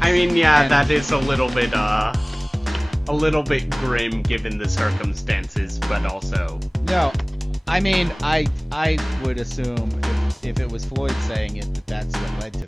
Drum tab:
CC |----------------|x---------------|----------------|----------------|
HH |xxxxxxxxxxxxxxox|xxxxxxxxxxxxxxxx|xxxxxxxxxxxxxxxx|xxxxxxxxxxxxxxxx|
CP |----------------|----x-------x---|----x-------x---|----x-------x---|
SD |oooooooooooooo--|----o-------o---|----o-------o---|----o-------o---|
BD |o--o--o---o-----|o--o--o---------|o--o--o-o-o-----|o--o--o---------|

CC |----------------|----------------|
HH |xxxxxxxxxxxxxxox|xxxxxxxxxxxxxxxx|
CP |----x-------x---|----x-------x---|
SD |----o-------o---|----o-------o---|
BD |o--o--o---o-----|o--o--o---------|